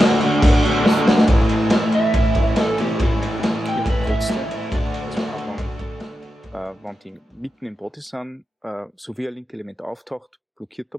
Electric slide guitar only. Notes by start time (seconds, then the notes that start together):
1.95 E5
2.61 A4
2.80 G4
3.03 E4
3.68 G5
3.90 B4
4.10 E5
4.74 D5
5.37 B4
5.81 A4